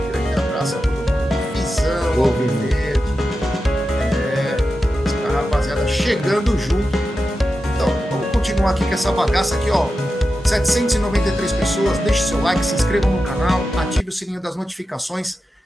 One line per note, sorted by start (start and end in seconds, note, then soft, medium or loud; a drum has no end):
0.00 0.27 A#4 medium
0.00 closed hi-hat soft
0.14 0.23 C#2 loud
0.14 0.28 A#3 medium
0.14 0.28 C#4 medium
0.14 0.28 F#4 medium
0.14 0.29 G#4 loud
0.14 closed hi-hat medium
0.25 0.35 C#2 loud
0.25 0.39 D#5 medium
0.25 closed hi-hat soft
0.37 0.47 C#2 loud
0.37 0.52 A#3 medium
0.37 0.52 C#4 medium
0.37 0.52 F#4 medium
0.37 0.52 A#4 medium
0.37 0.72 C#5 loud
0.37 snare loud
0.49 closed hi-hat soft
0.61 0.70 C#3 medium
0.61 0.75 A#3 medium
0.61 0.75 C#4 medium
0.61 0.75 F#4 medium
0.61 0.75 A#4 medium
0.61 closed hi-hat medium
0.72 0.85 B4 medium
0.72 closed hi-hat soft
0.84 0.94 C#2 loud
0.84 0.99 A#3 medium
0.84 0.99 C#4 medium
0.84 0.99 F#4 medium
0.84 1.09 A#4 medium
0.84 0.99 A#4 medium
0.84 kick medium
0.84 closed hi-hat medium
0.96 closed hi-hat soft
1.07 1.17 C#2 medium
1.07 1.22 A#3 medium
1.07 1.22 C#4 medium
1.07 1.22 F#4 medium
1.07 1.22 A#4 medium
1.07 1.32 C#5 loud
1.07 kick medium
1.07 closed hi-hat medium
1.19 1.29 C#2 medium
1.19 closed hi-hat medium
1.31 1.41 C#2 loud
1.31 1.46 A#3 loud
1.31 1.46 C#4 medium
1.31 1.46 F#4 medium
1.31 1.46 A#4 loud
1.31 1.77 E5 loud
1.31 snare loud
1.43 closed hi-hat medium
1.54 1.64 B1 medium
1.54 1.69 A#3 medium
1.54 1.69 C#4 medium
1.54 1.69 F#4 medium
1.54 1.69 A#4 medium
1.54 closed hi-hat medium
1.66 closed hi-hat medium
1.78 1.88 C#2 loud
1.78 1.93 G#3 medium
1.78 1.93 B3 medium
1.78 1.93 D#4 medium
1.78 1.93 G#4 loud
1.78 1.99 D#5 loud
1.78 kick medium
1.78 closed hi-hat medium
1.90 closed hi-hat soft
2.01 2.11 C#2 loud
2.01 2.16 G#3 medium
2.01 2.16 B3 medium
2.01 2.16 D#4 medium
2.01 2.16 G#4 loud
2.01 2.23 B4 medium
2.01 closed hi-hat medium
2.13 2.23 C#2 loud
2.13 closed hi-hat soft
2.24 2.34 C#2 loud
2.24 2.39 G#3 medium
2.24 2.39 B3 medium
2.24 2.39 D#4 medium
2.24 2.39 G#4 medium
2.24 2.68 B4 medium
2.24 snare loud
2.37 closed hi-hat soft
2.48 2.58 C#3 loud
2.48 2.63 G#3 medium
2.48 2.63 B3 medium
2.48 2.63 D#4 medium
2.48 2.63 G#4 medium
2.48 closed hi-hat medium
2.60 closed hi-hat soft
2.71 2.81 C#2 loud
2.71 2.86 G#3 medium
2.71 2.86 B3 medium
2.71 2.86 D#4 medium
2.71 2.86 G#4 medium
2.71 3.38 B4 medium
2.71 kick medium
2.71 closed hi-hat medium
2.83 closed hi-hat soft
2.95 3.05 C#2 loud
2.95 3.10 G#3 medium
2.95 3.10 B3 medium
2.95 3.10 D#4 medium
2.95 3.10 G#4 medium
2.95 kick medium
2.95 closed hi-hat medium
3.07 3.16 C#2 loud
3.07 closed hi-hat medium
3.18 3.28 C#2 loud
3.18 3.33 G#3 loud
3.18 3.33 B3 medium
3.18 3.33 D#4 medium
3.18 3.33 G#4 loud
3.18 snare medium
3.30 snare medium
3.42 3.51 B1 medium
3.42 3.57 G#3 medium
3.42 3.57 B3 medium
3.42 3.57 D#4 medium
3.42 3.57 F#4 loud
3.42 snare medium
3.54 snare medium
3.65 3.75 C#2 loud
3.65 3.80 G#3 medium
3.65 3.80 C#4 medium
3.65 3.80 E4 medium
3.65 3.80 G#4 loud
3.65 4.02 C#5 loud
3.65 kick medium
3.65 closed hi-hat medium
3.77 closed hi-hat soft
3.89 3.98 C#2 loud
3.89 4.03 G#3 medium
3.89 4.03 C#4 medium
3.89 4.03 E4 medium
3.89 4.03 G#4 loud
3.89 closed hi-hat medium
4.00 4.10 C#2 medium
4.00 4.14 E5 loud
4.00 closed hi-hat soft
4.12 4.22 C#2 loud
4.12 4.27 G#3 medium
4.12 4.27 C#4 medium
4.12 4.27 E4 medium
4.12 4.27 G#4 medium
4.12 4.47 C#5 loud
4.12 snare loud
4.24 closed hi-hat soft
4.35 4.45 C#3 loud
4.35 4.50 G#3 medium
4.35 4.50 C#4 medium
4.35 4.50 E4 medium
4.35 4.50 G#4 medium
4.35 closed hi-hat medium
4.47 4.61 B4 medium
4.47 closed hi-hat soft
4.59 4.69 C#2 loud
4.59 4.74 G#3 medium
4.59 4.74 C#4 medium
4.59 4.74 E4 medium
4.59 4.74 G#4 medium
4.59 4.96 A#4 medium
4.59 kick medium
4.59 closed hi-hat medium
4.71 closed hi-hat soft
4.82 4.92 C#2 medium
4.82 4.97 G#3 medium
4.82 4.97 C#4 medium
4.82 4.97 E4 medium
4.82 4.97 G#4 medium
4.82 kick loud
4.82 closed hi-hat medium
4.94 5.04 C#2 loud
4.94 5.06 G#4 medium
4.94 closed hi-hat medium
5.06 5.16 C#2 loud
5.06 5.21 G#3 loud
5.06 5.21 C#4 medium
5.06 5.21 E4 medium
5.06 5.21 G#4 loud
5.06 5.31 G#4 medium
5.06 snare loud
5.18 closed hi-hat medium
5.29 5.39 B1 loud
5.29 5.44 G#3 medium
5.29 5.44 C#4 medium
5.29 5.44 E4 medium
5.29 5.44 G#4 medium
5.29 5.52 A#4 medium
5.29 closed hi-hat medium
5.41 closed hi-hat medium
5.53 5.63 C#2 loud
5.53 5.68 G#3 medium
5.53 5.68 C4 medium
5.53 5.68 D#4 medium
5.53 5.68 G#4 loud
5.53 6.19 C5 medium
5.53 kick medium
5.53 closed hi-hat medium
5.65 closed hi-hat soft
5.76 5.86 C#2 medium
5.76 5.91 G#3 medium
5.76 5.91 C4 medium
5.76 5.91 D#4 medium
5.76 5.91 G#4 loud
5.76 closed hi-hat medium
5.88 5.98 C#2 loud
5.88 closed hi-hat soft
6.00 6.09 C#2 medium
6.00 6.14 G#3 medium
6.00 6.14 C4 medium
6.00 6.14 D#4 medium
6.00 6.14 G#4 medium
6.00 snare loud
6.12 closed hi-hat soft
6.23 6.33 C#3 loud
6.23 6.38 G#3 medium
6.23 6.38 C4 medium
6.23 6.38 D#4 medium
6.23 6.38 G#4 medium
6.23 closed hi-hat medium
6.35 closed hi-hat soft
6.46 6.56 C#2 medium
6.46 6.61 G#3 medium
6.46 6.61 C4 medium
6.46 6.61 D#4 medium
6.46 6.61 G#4 medium
6.46 kick medium
6.46 closed hi-hat medium
6.58 closed hi-hat soft
6.70 6.80 C#2 medium
6.70 6.85 G#3 medium
6.70 6.85 C4 medium
6.70 6.85 D#4 medium
6.70 6.85 G#4 medium
6.70 kick medium
6.70 closed hi-hat medium
6.82 6.91 C#2 loud
6.82 closed hi-hat medium
6.93 7.03 C#2 loud
6.93 7.08 G#3 loud
6.93 7.08 C4 loud
6.93 7.08 D#4 loud
6.93 7.08 G#4 loud
6.93 snare loud
7.05 closed hi-hat medium
7.17 7.27 C2 medium
7.17 7.32 G#3 medium
7.17 7.32 C4 medium
7.17 7.32 D#4 medium
7.17 7.32 G#4 loud
7.17 closed hi-hat medium
7.28 closed hi-hat medium
7.40 7.50 C#2 loud
7.40 7.55 A#3 medium
7.40 7.55 C#4 medium
7.40 7.55 F#4 medium
7.40 7.55 A#4 loud
7.40 7.73 C#5 loud
7.40 kick medium
7.40 closed hi-hat medium
7.52 closed hi-hat soft
7.64 7.73 C#2 loud
7.64 7.78 A#3 medium
7.64 7.78 C#4 medium
7.64 7.78 F#4 medium
7.64 7.78 A#4 loud
7.64 closed hi-hat medium
7.75 7.85 C#2 loud
7.75 7.89 C#5 loud
7.75 closed hi-hat soft
7.87 7.97 C#2 loud
7.87 8.02 A#3 medium
7.87 8.02 C#4 medium
7.87 8.02 F#4 medium
7.87 8.02 A#4 medium
7.87 8.24 D#5 loud
7.87 snare loud
7.99 closed hi-hat soft
8.11 8.20 C#3 medium
8.11 8.25 A#3 medium
8.11 8.25 C#4 medium
8.11 8.25 F#4 medium
8.11 8.25 A#4 medium
8.11 closed hi-hat medium
8.23 8.83 C#5 loud
8.23 closed hi-hat soft
8.34 8.44 C#2 loud
8.34 8.49 A#3 medium
8.34 8.49 C#4 medium
8.34 8.49 F#4 medium
8.34 8.49 A#4 medium
8.34 kick medium
8.34 closed hi-hat medium
8.46 closed hi-hat soft
8.57 8.67 C#2 medium
8.57 8.72 A#3 medium
8.57 8.72 C#4 medium
8.57 8.72 F#4 medium
8.57 8.72 A#4 medium
8.57 kick loud
8.57 closed hi-hat medium
8.69 8.79 C#2 medium
8.69 closed hi-hat medium
8.81 8.91 C#2 loud
8.81 8.96 A#3 medium
8.81 8.96 C#4 medium
8.81 8.96 F#4 medium
8.81 8.96 A#4 loud
8.81 9.29 A#4 medium
8.81 snare loud
8.93 closed hi-hat medium
9.04 9.14 B1 medium
9.04 9.19 A#3 medium
9.04 9.19 C#4 medium
9.04 9.19 F#4 medium
9.04 9.19 A#4 medium
9.04 closed hi-hat medium
9.16 closed hi-hat medium
9.28 9.38 C#2 loud
9.28 9.43 B3 medium
9.28 9.43 D#4 medium
9.28 9.43 G#4 medium
9.28 10.00 G#4 medium
9.28 9.43 B4 loud
9.28 kick medium
9.28 closed hi-hat medium
9.40 closed hi-hat soft
9.51 9.61 C#2 medium
9.51 9.66 B3 medium
9.51 9.66 D#4 medium
9.51 9.66 G#4 medium
9.51 9.66 C#5 loud
9.51 closed hi-hat medium
9.63 9.73 C#2 medium
9.63 closed hi-hat soft
9.74 9.84 C#2 loud
9.74 9.89 B3 medium
9.74 9.89 D#4 medium
9.74 9.89 G#4 medium
9.74 9.89 B4 medium
9.74 snare loud
9.87 closed hi-hat soft
9.98 10.08 C#3 loud
9.98 10.13 B3 medium
9.98 10.13 D#4 medium
9.98 10.13 G#4 medium
9.98 10.13 B4 medium
9.98 10.44 B4 medium
9.98 closed hi-hat medium
10.10 closed hi-hat soft
10.21 10.31 C#2 loud
10.21 10.36 B3 medium
10.21 10.36 D#4 medium
10.21 10.36 G#4 medium
10.21 10.36 B4 medium
10.21 kick medium
10.21 closed hi-hat medium
10.33 closed hi-hat soft
10.45 10.55 C#2 loud
10.45 10.60 B3 medium
10.45 10.60 D#4 medium
10.45 10.60 G#4 medium
10.45 10.60 B4 medium
10.45 11.11 B4 medium
10.45 kick medium
10.45 closed hi-hat medium
10.57 10.66 C#2 loud
10.57 closed hi-hat medium
10.68 10.78 C#2 loud
10.68 10.83 B3 loud
10.68 10.83 D#4 loud
10.68 10.83 G#4 loud
10.68 10.83 B4 loud
10.68 snare loud
10.80 closed hi-hat medium
10.92 11.02 F#1 medium
10.92 11.07 B3 medium
10.92 11.07 D#4 medium
10.92 11.07 G#4 medium
10.92 11.07 B4 medium
10.92 kick medium
10.92 closed hi-hat medium
11.03 closed hi-hat medium
11.15 11.25 A1 loud
11.15 13.01 E3 medium
11.15 11.33 E3 medium
11.15 13.01 A3 medium
11.15 13.01 C#4 medium
11.15 11.30 C#4 medium
11.15 11.30 E4 medium
11.15 11.30 A4 medium
11.15 11.30 C#5 loud
11.15 11.64 C#5 loud
11.15 kick medium
11.15 crash medium
11.27 11.37 A1 loud
11.39 11.56 A3 medium
11.39 11.53 C#4 medium
11.39 11.54 E4 medium
11.39 11.53 A4 medium
11.39 11.54 C#5 medium
11.39 closed hi-hat medium
11.50 11.60 A1 loud
11.62 11.72 A1 loud
11.62 11.77 C#4 medium
11.62 11.80 C#4 medium
11.62 11.77 E4 medium
11.62 11.77 A4 medium
11.62 11.77 C#5 medium
11.62 11.87 E5 loud
11.62 snare loud
11.62 closed hi-hat medium
11.85 11.95 A1 medium
11.85 12.00 C#4 medium
11.85 12.00 E4 medium
11.85 12.00 A4 medium
11.85 12.00 C#5 medium
11.85 12.10 D#5 medium
11.85 closed hi-hat medium
12.09 12.19 A1 loud
12.09 12.24 C#4 medium
12.09 12.24 E4 medium
12.09 12.24 A4 medium
12.09 12.81 C#5 loud
12.09 12.24 C#5 loud
12.09 kick medium
12.09 closed hi-hat medium
12.32 12.42 A1 medium
12.32 12.47 C#4 medium
12.32 12.47 E4 medium
12.32 12.47 A4 medium
12.32 12.47 C#5 medium
12.32 closed hi-hat medium
12.56 12.66 A1 loud
12.56 12.73 C#4 medium
12.56 12.71 C#4 medium
12.56 12.71 E4 medium
12.56 12.71 A4 medium
12.56 12.71 C#5 medium
12.56 snare loud
12.56 closed hi-hat medium
12.79 12.89 A2 loud
12.79 12.94 C#4 medium
12.79 12.94 E4 medium
12.79 12.97 E4 medium
12.79 12.94 A4 medium
12.79 14.00 B4 loud
12.79 12.94 C#5 medium
12.79 kick medium
12.79 closed hi-hat medium
13.03 13.13 B1 loud
13.03 13.20 D#3 medium
13.03 14.00 F#3 medium
13.03 14.00 B3 medium
13.03 13.18 B3 loud
13.03 14.00 D#4 medium
13.03 13.17 D#4 medium
13.03 13.18 F#4 medium
13.03 13.18 B4 loud
13.03 kick medium
13.03 closed hi-hat medium
13.14 13.24 B1 loud
13.26 13.44 F#3 medium
13.26 13.41 B3 medium
13.26 13.41 D#4 medium
13.26 13.41 F#4 medium
13.26 13.41 B4 medium
13.26 closed hi-hat medium
13.38 13.48 B1 medium
13.49 13.59 B1 loud
13.49 13.64 B3 medium
13.49 13.67 B3 medium
13.49 13.64 D#4 medium
13.49 13.64 F#4 medium
13.49 13.64 B4 loud
13.49 snare loud
13.49 closed hi-hat medium
13.73 13.83 B1 loud
13.73 13.88 B3 medium
13.73 13.88 D#4 medium
13.73 13.88 F#4 medium
13.73 13.88 B4 medium
13.73 closed hi-hat medium
13.96 14.00 B1 loud
13.96 14.00 B3 loud
13.96 14.00 D#4 loud
13.96 14.00 F#4 loud
13.96 14.00 B4 loud
13.96 kick medium
13.96 closed hi-hat medium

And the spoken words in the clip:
Grande abraço a todo mundo do Visão Josino. Alviverde. É, a rapaziada chegando junto. Então, vamos continuar aqui com essa bagaça aqui, ó. 793 pessoas, deixe seu like, se inscrevam no canal, ative o sininho das notificações.